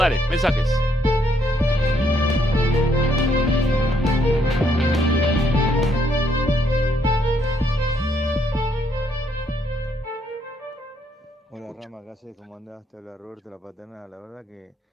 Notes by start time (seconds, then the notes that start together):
Already playing: D#1
0.11 D5
0.29 C5
0.48 D#1 D5
0.67 C5
1.05 D1 D3 A3 C4 F4 A4
1.23 A#4
1.42 D#1 C5
1.52 D1
1.61 D1 D5
1.80 C5
1.99 D2 D5
2.36 D1
2.55 D1 A4
2.73 A#4
2.92 C5
3.11 D5
3.30 C5
3.48 D1 D5
3.67 C5
4.04 D#1 D#3 A#3 D4 G4 A4
4.24 A#4
4.43 C5
4.61 D#2 D5
4.80 C5
4.99 D5
5.36 D#1
5.55 D#1 A4
5.74 A#4
5.92 C5
6.11 D5
6.29 C5
6.48 D#1 D5
6.68 C5
7.05 D1 A4
7.24 A#4
7.42 D#1 C5
7.52 D1
7.61 D1 D5
7.80 C5
7.98 D2 D5
8.36 D1
8.55 D1 A4
8.73 A#4
8.93 C5
9.11 D5
9.30 C5
9.48 D1 D5
9.67 C5
10.05 A4
10.23 A#4
10.43 C5
10.61 D5
10.80 C5
10.99 D5
11.55 A4
11.74 A#4
11.93 C5
12.11 D5
12.29 C5
12.48 D5
12.67 C5